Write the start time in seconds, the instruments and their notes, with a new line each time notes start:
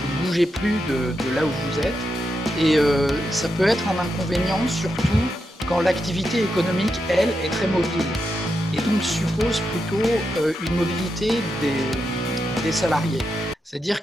Already playing: picked electric bass C2, distorted electric guitar C3 G3 C4
0.24 muted distorted electric guitar stroke, muted picked electric bass stroke, muted overdriven electric guitar stroke, open hi-hat
0.55 picked electric bass F2, distorted electric guitar F3 C4 F4, kick, open hi-hat
0.87 picked electric bass A1, distorted electric guitar A2 E3, open hi-hat
1.19 picked electric bass A1, distorted electric guitar A2 E3 A3, snare, open hi-hat
1.52 open hi-hat
1.82 picked electric bass B1, distorted electric guitar B2 F#3 B3, kick, open hi-hat
2.15 open hi-hat
2.46 picked electric bass A1, distorted electric guitar A2 E3 A3, snare, open hi-hat
2.77 picked electric bass A1, distorted electric guitar A2 E3, open hi-hat
3.09 picked electric bass A1, distorted electric guitar A2 E3 A3, kick, open hi-hat
3.40 picked electric bass A1, distorted electric guitar A2 E3, open hi-hat
3.71 picked electric bass F2, distorted electric guitar F3 C4 F4, snare, open hi-hat
4.03 picked electric bass A1, distorted electric guitar A2 E3, open hi-hat
4.19 snare
4.35 picked electric bass A1, distorted electric guitar A2 E3 A3, kick, open hi-hat
4.65 picked electric bass A1, distorted electric guitar A2 E3, open hi-hat
4.97 picked electric bass C2, distorted electric guitar C3 G3 C4, snare, open hi-hat
5.30 muted picked electric bass stroke, muted overdriven electric guitar stroke, muted distorted electric guitar stroke, open hi-hat
5.60 picked electric bass F2, distorted electric guitar F3 C4 F4, kick, open hi-hat
5.92 picked electric bass A1, distorted electric guitar A2 E3, open hi-hat
6.24 picked electric bass A1, distorted electric guitar A2 E3 A3, snare, open hi-hat
6.56 open hi-hat
6.88 picked electric bass E2, distorted electric guitar E3 B3 E4, kick, open hi-hat
7.19 open hi-hat
7.51 picked electric bass A1, distorted electric guitar A2 E3 A3, snare
7.82 picked electric bass E2, distorted electric guitar E3 B3 E4, snare
7.99 snare
8.14 picked electric bass A1, distorted electric guitar A2 E3 A3, kick, crash
8.45 picked electric bass A1, distorted electric guitar A2 E3, open hi-hat
8.76 picked electric bass F2, distorted electric guitar F3 C4 F4, snare, open hi-hat
9.08 picked electric bass A1, distorted electric guitar A2 E3, open hi-hat
9.26 snare
9.40 picked electric bass A1, distorted electric guitar A2 E3 A3, kick, open hi-hat
9.71 picked electric bass A1, distorted electric guitar A2 E3, open hi-hat
10.03 picked electric bass C2, distorted electric guitar C3 G3 C4, snare, open hi-hat
10.35 muted picked electric bass stroke, muted distorted electric guitar stroke, muted overdriven electric guitar stroke, open hi-hat
10.66 picked electric bass F2, distorted electric guitar F3 C4 F4, kick, open hi-hat
10.98 picked electric bass A1, distorted electric guitar A2 E3, open hi-hat
11.29 picked electric bass A1, distorted electric guitar A2 E3 A3, snare, open hi-hat
11.61 open hi-hat
11.78 snare
11.92 picked electric bass B1, distorted electric guitar B2 F#3 B3, kick, open hi-hat
12.25 open hi-hat
12.55 picked electric bass A1, distorted electric guitar A2 E3 A3, snare, open hi-hat
12.88 picked electric bass A1, distorted electric guitar A2 E3, open hi-hat
13.20 picked electric bass A1, distorted electric guitar A2 E3 A3, kick, open hi-hat